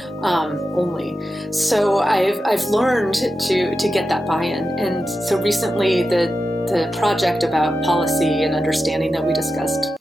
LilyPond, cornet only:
\new Staff \with { instrumentName = "Cornet" } { \time 3/4 \key aes \major \tempo 4 = 72 ees''4. r8 ees''4 | aes''4 aes''4 aes''8 g''8 | f''2 f''4 | g''4. r8 g''4 | }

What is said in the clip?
um, only. So I've I've learned to to get that buy-in, and so recently the the project about policy and understanding that we discussed